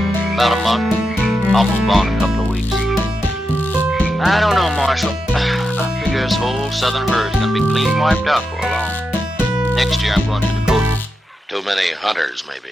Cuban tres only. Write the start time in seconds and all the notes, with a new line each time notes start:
Already playing: C5
0.14 E4
0.40 B3
0.91 E4
1.17 B4
1.68 E4
2.20 E4
2.71 G4
2.97 E4
3.23 G4
3.74 C5
4.25 E4
4.51 B3
5.03 E4
5.28 B4
5.79 E4
6.31 E4
6.82 G4
7.08 E4
7.34 G4
7.85 C5
8.36 E4
8.62 B3
9.14 E4
9.40 B4
9.91 E4
10.42 E4
10.68 A3 E4 G4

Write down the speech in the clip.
About a month. I'll move on a couple of weeks. I don't know, Marshal. I figure this whole southern herd's going to be clean wiped out for a long. Next year, I'm going to Dakota. Too many hunters, maybe.